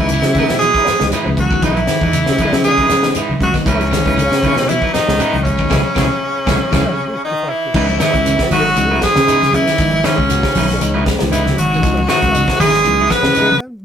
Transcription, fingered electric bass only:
Already playing: C#2
0.24 C#3
0.50 B2
1.01 C#2
1.26 C#2
1.63 B1
2.01 E2
2.29 C#3
2.53 C#3
2.90 C#3
3.29 muted fingered electric bass stroke
3.41 C#2
3.66 C#2
4.06 C#2
4.31 C#3
4.56 B2
5.08 C#2
5.33 C#2
5.71 C#2
5.97 C#2
6.47 C#2
6.72 C#2
7.75 C#2
8.14 C#2
8.51 G#1
8.76 C#2
9.16 C#3
9.54 C#3
9.68 muted fingered electric bass stroke
9.79 G#1
10.18 C#2
10.55 B1
10.82 C#2
11.22 C#2
11.59 G#1
11.84 C#2
12.22 C#2
12.60 G#1
12.85 C#2
13.23 C#3

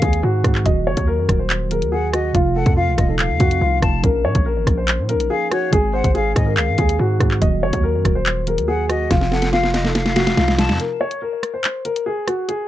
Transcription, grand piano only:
0.02 G#4
0.24 F#4
0.65 D#5
0.87 C#5
1.07 A#4
1.39 C5
1.71 A#4
1.92 G#4
2.13 F#4
2.35 F4
2.56 A4
2.77 F4
3.08 A4
3.40 F#4
3.62 F4
4.04 A#4
4.25 C#5
4.46 A#4
4.78 C5
5.09 A#4
5.30 G#4
5.52 F#4
5.72 G#4
5.93 C5
6.15 G#4
6.46 A#4
6.78 G#4
7.00 F#4
7.42 D#5
7.63 C#5
7.83 A#4
8.15 C5
8.48 A#4
8.68 G#4
8.89 F#4
9.11 F4
9.32 A4
9.52 F4
9.84 A4
10.16 F#4
10.38 F4
10.80 A#4
11.01 C#5
11.22 A#4
11.54 C5
11.85 A#4
12.06 G#4
12.28 F#4
12.48 G#4

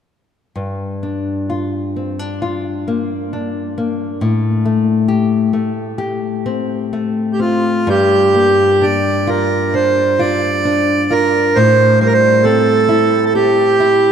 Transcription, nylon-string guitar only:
0.56 G2
1.03 D4
1.50 F4
1.96 C4
2.19 D4
2.42 F4
2.88 A#3
3.33 D4
3.78 A#3
4.21 A2
4.65 A3
5.08 G4
5.53 A3
5.98 G4
6.46 C4
6.93 A3
7.40 C4
7.87 G2
8.35 A#3
8.82 D4
9.27 F4
9.74 D4
10.19 F4
10.65 D4
11.11 F4
11.56 A2
12.01 G3
12.45 C4
12.89 E4
13.35 C4
13.80 E4

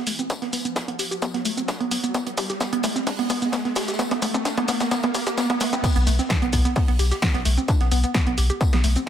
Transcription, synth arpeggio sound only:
0.07 A3
0.19 C4
0.30 D4
0.42 B3
0.53 B3
0.65 B3
0.76 B3
0.88 B3
0.99 G4
1.11 G4
1.22 B3
1.34 B3
1.45 A3
1.57 C4
1.68 D4
1.80 B3
1.91 B3
2.04 B3
2.14 B3
2.27 B3
2.38 G4
2.50 G4
2.61 B3
2.73 B3
2.84 A3
2.96 C4
3.07 D4
3.19 B3
3.30 B3
3.42 B3
3.53 B3
3.65 B3
3.76 G4
3.88 G4
3.99 B3
4.11 B3
4.22 A3
4.34 C4
4.45 D4
4.58 B3
4.68 B3
4.81 B3
4.91 B3
5.04 B3
5.14 G4
5.27 G4
5.38 B3
5.50 B3
5.61 A3
5.73 C4
5.84 B3
5.96 B3
6.07 A3
6.19 C4
6.30 D4
6.42 B3
6.53 B3
6.65 B3
6.76 B3
6.88 B3
6.99 G4
7.11 G4
7.22 B3
7.34 B3
7.45 A3
7.58 C4
7.69 D4
7.81 B3
7.92 B3
8.04 B3
8.15 B3
8.27 B3
8.38 G4
8.50 G4
8.61 B3
8.73 B3
8.84 A3
8.96 C4

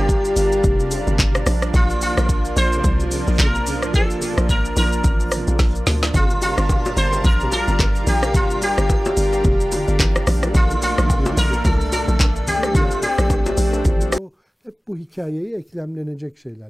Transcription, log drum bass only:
Already playing: G1
0.36 G1
0.64 F1
1.07 G1
1.19 G1
1.46 A#1
1.74 A#1
2.17 A#1
2.57 A#1
2.84 C2
3.28 A#1
3.39 A#1
3.67 C2
3.94 A#1
4.38 A#1
4.77 A#1
5.04 A1
5.48 A#1
5.59 A#1
5.87 D2
6.14 G1
6.58 G1
6.97 G1
7.25 A#1
7.68 G1
7.79 G1
8.07 A#1
8.35 G1
8.78 G1
9.17 G1
9.45 F1
9.88 G1
9.99 G1
10.27 A#1
10.55 A#1
10.98 A#1
11.37 A#1
11.65 C2
12.08 A#1
12.20 A#1
12.47 C2
12.75 A#1
13.18 A#1
13.58 A#1
13.85 A1

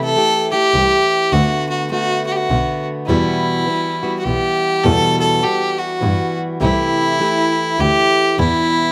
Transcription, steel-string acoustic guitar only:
Already playing: C3 E3 A3 E4 G4
0.16 E3 A3 E4 G4
0.51 A3 E4 G4
0.74 E3 A3 E4 G4
1.33 D3 A3 B3 F#4
1.91 D3 A3 B3 F#4
2.49 D3 A3 B3 F#4
3.08 E2 B2 E3 G3 B3 F#4
3.66 E3 G3 B3 F#4
4.03 E3 G3 B3 F#4
4.25 E3 G3 B3
4.84 E2 B2 E3 G3 B3 F#4
5.42 E3 G3 B3 F#4
6.01 E3 G3 B3 F#4
6.60 C3 E3 A3 E4 G4
7.20 E3 A3 E4 G4
7.78 E3 A3 E4 G4
8.37 E2 B2 E3 G3 B3 E4

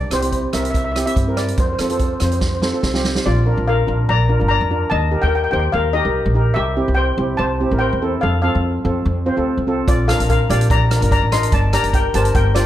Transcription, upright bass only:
0.10 C2
0.53 C2
1.16 G2
1.57 F2
1.79 F2
2.21 F2
2.83 C2
3.26 A#1
3.57 A#1
3.88 A#1
4.09 A#1
4.41 G1
4.61 F2
4.91 D#2
5.23 D#2
5.53 D#2
5.73 D#2
6.05 C2
6.25 A#1
6.56 C2
6.88 C2
7.18 C2
7.38 C2
7.71 A1
7.92 E2
8.23 F2
8.55 F2
8.85 F2
9.05 F2
9.37 D2
9.57 C2
9.88 A#1
10.19 A#1
10.49 A#1
10.70 A#1
11.01 G1
11.22 A1
11.52 G1
11.83 G1
12.14 G1
12.35 G1

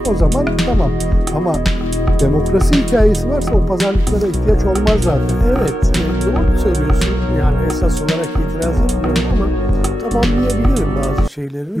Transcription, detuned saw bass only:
0.05 E1
0.47 E1
0.85 E1
1.00 E1
1.54 E1
2.19 E1
2.61 E1
3.00 E1
3.15 E1
3.53 E1
4.07 B1
4.34 B1
4.75 B1
5.14 B1
5.29 B1
5.83 B1
6.48 B1
6.90 B1
7.28 B1
7.43 B1
7.82 B1
8.35 F#1
8.62 B1
9.04 B1
9.43 B1
9.57 G1
10.11 G1
10.76 G1
11.18 G1

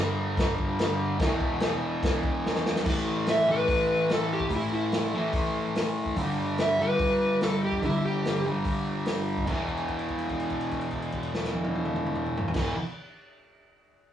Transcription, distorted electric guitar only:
Already playing: G2 D3 G3
1.18 E2 B2
1.23 E3
2.84 A2 E3 A3
3.46 A2 E3 A3
4.50 A2 E3 A3
5.14 A2 E3 A3
6.16 G2 D3 G3
6.79 G2 D3 G3
7.83 G2 D3 G3
8.44 G2 D3 G3
9.46 E2 B2
9.51 E3
12.54 E2 B2
12.59 E3

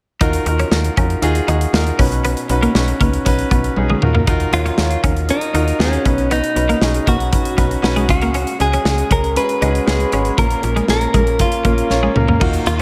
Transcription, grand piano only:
0.21 D#3 D#4 F4 F#4 A#4
0.46 D#4 F4 F#4 A#4
0.71 D#4 F4 F#4 A#4
0.97 D#4 F4 F#4 A#4
1.22 D#4 F4 F#4 G#4
1.48 D#4 F4 F#4 G#4
1.73 D#4 F4 F#4 A#4
1.98 B2 C#4 D#4 F#4 B4
2.50 C#4 D#4 F#4 B4
2.75 C#4 D#4 F#4 B4
3.00 C#4 D#4 F#4 B4
3.25 C#4 D#4 F#4 B4
3.51 C#4 D#4 F#4 B4
3.77 C#4 D#4 F#4 G#4
4.02 D#4 F4 F#4 A#4
4.27 D#3 D#4 F4 F#4 A#4
4.52 D#4 F4 F#4 C#5
4.78 D#4 F4 F#4 C#5
5.03 D#4 F4 F#4 A#4
5.29 D#4 F4 F#4 A#4
5.54 D#4 F4 F#4 A#4
5.79 D#4 F4 F#4 G#4
6.04 B2 C#4 D#4 F#4 B4
6.55 C#4 D#4 F#4 B4
6.81 C#4 D#4 F#4 G#4
7.06 C#4 D#4 F#4 B4
7.32 C#4 D#4 F#4 B4
7.57 C#4 D#4 F#4 B4
7.82 C#4 D#4 F#4 B4
8.08 C#3 G#3 C#4 F#4 G#4
8.59 G#3 C#4 F#4 G#4
8.85 G#3 C#4 F#4 G#4
9.10 G#3 C#4 F#4 G#4
9.35 G#3 C#4 F#4 G#4
9.61 G#3 C#4 F#4 G#4
9.86 G#3 C#4 F#4 G#4
10.12 G#3 C#4 F#4 G#4
10.37 A#2 A#3 C#4 F4 A#4
10.62 A#3 C#4 F4 A#4
10.88 A#3 C#4 F4 A#4
11.14 A#3 C#4 F4 A#4
11.40 A#3 C#4 F4 A#4
11.65 A#3 C#4 F4 A#4
11.90 A#3 C#4 F4 C#5
12.15 A#3 C#4 F4 A#4
12.40 D#3 A#3 D#4 F4 F#4
12.66 A#3 D#4 F4 F#4

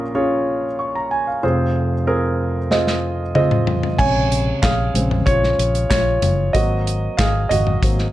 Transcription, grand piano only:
Already playing: A#1 A#2 C#4 F4 G#4 A#4
0.15 C#4 F4 G#4 C#5
0.79 C#6
0.95 A#5
1.11 G#5
1.27 F5
1.43 F1 F2 C4 F4 G#4 C5
2.07 C4 F4 G#4 A#4
2.71 C4 F4 G#4 D#5
3.35 C4 F4 G#4 D#5
3.98 C3 C#3 G#3 C#5 G#5
4.62 G#4 F5
4.95 C#3 G#3 C4
5.26 F4 C#5
5.90 F4 C#5
6.53 F#3 A#3 C4 F#4 D#5
7.17 G#4 F5
7.49 F#4 D#5
7.83 F#3 A#3 C4

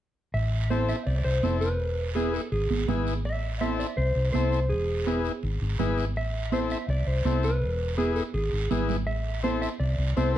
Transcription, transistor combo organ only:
0.71 C4 E4 A4
1.43 C4 E4 A4
2.15 B3 E4 G#4
2.88 B3 E4 G#4
3.61 C4 E4 A4
4.34 C4 E4 A4
5.07 B3 E4 G#4
5.79 B3 E4 G#4
6.52 C4 E4 A4
7.25 C4 E4 A4
7.97 B3 E4 G#4
8.71 B3 E4 G#4
9.43 C4 E4 A4
10.17 C4 E4 A4

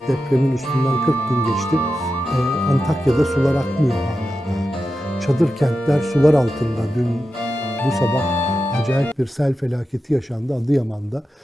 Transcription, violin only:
Already playing: A#4
0.62 A4
2.27 G4
3.08 C5
3.90 A#4
4.18 A4
4.46 A#4
4.75 C5
5.60 D5
7.34 F5
7.79 A5
7.92 A#5
8.18 A5
8.74 G5
8.89 D#5
9.02 F5

